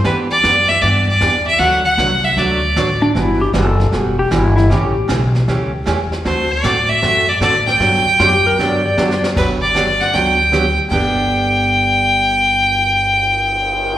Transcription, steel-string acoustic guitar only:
X:1
M:4/4
L:1/16
Q:"Swing" 1/4=155
K:G
V:1 name="Steel-string acoustic guitar"
[E,B,DG]2 z2 [E,B,DG] z3 [E,B,DG]2 z2 [E,B,DG] z3 | [D,F,A,DF]2 z2 [D,F,A,DF] z3 [D,F,A,DF]2 z2 [D,F,A,DF] z3 | [E,G,B,F]2 z2 [E,G,B,F] z3 [E,G,B,F]2 z2 [E,G,B,F] z3 | [^C,E,A,^CG]2 z2 [C,E,A,CG] z3 [C,E,A,CG]2 z2 [C,E,A,CG] z3 |
[D,A,CFA]2 z2 [D,A,CFA] z3 [D,A,CFA]2 z2 [D,A,CFA] z3 | [D,F,B,DG]2 z2 [D,F,B,DG] z3 [D,F,B,DG]2 z2 [D,F,B,DG] z3 | [D,F,B,DG]2 z2 [D,F,B,DG] z3 [D,F,B,DG]2 z2 [D,F,B,DG] z3 | [G,,D,B,DG]16- |
[G,,D,B,DG]16 |]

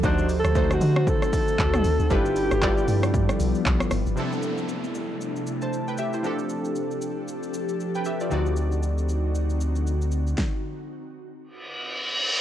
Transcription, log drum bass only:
X:1
M:4/4
L:1/16
Q:"Swing 16ths" 1/4=116
K:Ddor
V:1 name="Log drum bass" clef=bass
D,,3 D,,3 D,2 z4 D,,2 D,, D,, | G,,,3 G,,,3 G,,2 G,, z B,,, z B,,, z G,,, G,,, | z16 | z16 |
z16 | z16 |]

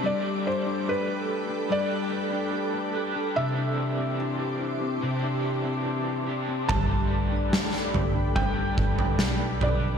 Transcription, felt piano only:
X:1
M:4/4
L:1/8
Q:1/4=72
K:G
V:1 name="Felt piano"
d c B2 d4 | e2 z6 | a3 z g3 d |]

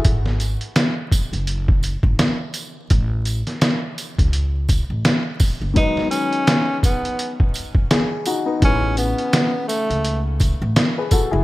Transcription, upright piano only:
X:1
M:4/4
L:1/16
Q:"Swing 16ths" 1/4=84
K:Alyd
V:1 name="Upright piano"
z16 | z16 | z12 G2 [DF] [B,D]- | [B,D] z12 [GB] [FA] [EG] |]
V:2 name="Upright piano" clef=bass
z16 | z16 | [D,F,G,B,]12- [D,F,G,B,]2 z2 | [C,E,B,G]12- [C,E,B,G]2 z2 |]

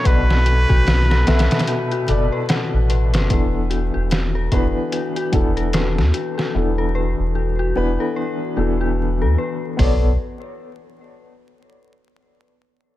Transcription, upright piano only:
X:1
M:4/4
L:1/8
Q:"Swing 16ths" 1/4=74
K:Edor
V:1 name="Upright piano"
[B,,B,Ad]3 [B,,B,Ae]2 [B,,B,Ad]3 | [E,B,DA]3 [E,B,DB]2 [E,B,DA]3 | [E,B,DA]3 [E,B,DB]2 [E,B,DA]3 | [B,Acd] z6 z |]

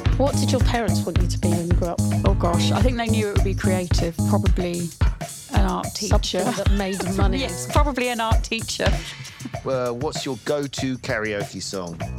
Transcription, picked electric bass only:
X:1
M:4/4
L:1/8
Q:1/4=109
K:Cphr
V:1 name="Picked electric bass" clef=bass
A,,, A,, A,,, A,, A,,, A,, A,,, A,, | A,,, A,, A,,, A,, A,,, A,, A,,, A,, | z8 | z8 |
z8 |]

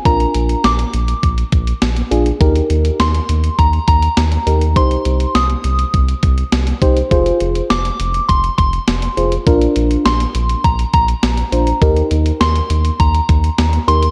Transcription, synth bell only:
X:1
M:4/4
L:1/8
Q:1/4=102
K:Bbmix
V:1 name="Synth bell"
b2 d'3 z3 | z2 c'2 b b3 | c'2 e'3 z3 | z2 d'2 c' c'3 |
z2 c'2 b b3 | z2 c'2 b3 c' |]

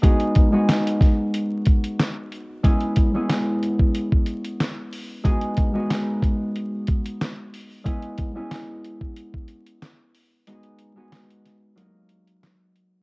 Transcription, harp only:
X:1
M:4/4
L:1/16
Q:"Swing 16ths" 1/4=92
K:G#m
V:1 name="Harp"
[G,B,DFG]3 [G,B,DFG]8- [G,B,DFG]3 z2 | [G,B,CEG]3 [G,B,CEG]12 z | [G,B,DFG]3 [G,B,DFG]8- [G,B,DFG]3 z2 | [G,B,CEG]3 [G,B,CEG]12 z |
[G,B,DFG]3 [G,B,DFG]4- [G,B,DFG] [F,A,DFA]6 z2 |]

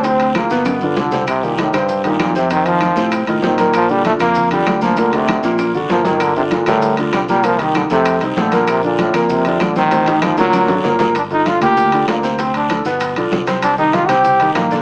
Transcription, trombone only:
X:1
M:4/4
L:1/8
Q:1/4=194
K:Gm
V:1 name="Trombone" clef=bass
C2 B,2 =B,2 D,2 | C, B,, A,, G,,2 B,, B,, C, | E, F,3 z2 E,2 | F, G, A, B,2 G,2 F, |
D, C,3 z2 F, E, | D, C, B,, A,,2 z G, G, | F, E, D, C,2 z D,2 | C, B,, A,, B,, C,2 D, E,- |
E,2 F, ^F,4 z | D E F G3 B,2 | C D2 z4 z | D E F G3 B,2 |]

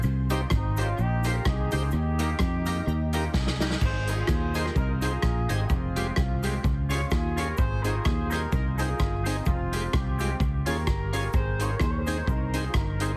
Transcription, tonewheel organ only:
X:1
M:4/4
L:1/16
Q:"Swing" 1/4=128
K:Ab
V:1 name="Tonewheel organ"
z2 [EGc] z3 [EGc] z3 [EGc] z3 [EGc] z | z2 [EGB] z3 [EGB] z [GB]2 [EGB] z3 [EGB] z | z2 [EAc] z [Ac]2 [EAc] z3 [EAc] z3 [EAc] z | z2 [FGA] z [GA]2 [FGA] z3 [DFA] z3 [DFA] z |
z2 [CEA] z [EA]2 [CEA] z3 [CEA] z3 [CEA] z | z2 [A,FG] z [FG]2 [A,FG] z3 [DFA] z3 [DFA] z | z2 [CEA] z [EA]2 [CEA] z3 [CEA] z3 [CEA] z |]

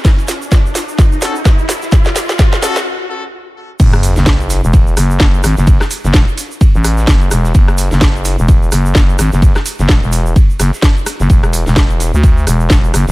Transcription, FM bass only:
X:1
M:4/4
L:1/16
Q:"Swing 16ths" 1/4=128
K:F#m
V:1 name="FM bass" clef=bass
z16 | z16 | F,,,3 F,,,4 E,,,3 F,,,2 F,,,2 G,,, F,,,- | F,,, z2 F,,, E,,, z4 A,,,3 F,,,2 E,,,2 |
F,,,3 F,,,4 E,,,3 F,,,2 F,,,2 G,,, F,,,- | F,,, z2 F,,, E,,, E,,,3 z2 F,,, z4 F,,, | E,,,3 E,,,4 D,,3 E,,,2 E,,,2 F,,, E,,, |]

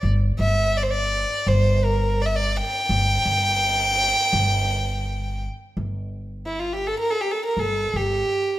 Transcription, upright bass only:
X:1
M:4/4
L:1/8
Q:1/4=84
K:none
V:1 name="Upright bass" clef=bass
G,,, G,,,3 G,,,4 | G,,, G,,,3 G,,,4 | G,,,4 z G,,, G,,, z |]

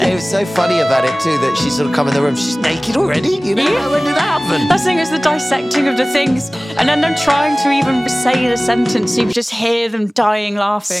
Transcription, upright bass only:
X:1
M:3/4
L:1/8
Q:1/4=116
K:A
V:1 name="Upright bass" clef=bass
A,,,6 | E,,,2 B,,,2 C,,2 | D,,2 D,,2 C,,2 | B,,,6 |
A,,,6 | D,,2 C,,2 B,,,2 |]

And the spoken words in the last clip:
they were so funny about it too that she sort of come in the room. She's naked already, you know. Yeah. Like, when did that happen? That's the thing is the dissecting of the things, and then them trying to even say the sentence, you just hear them dying laughing.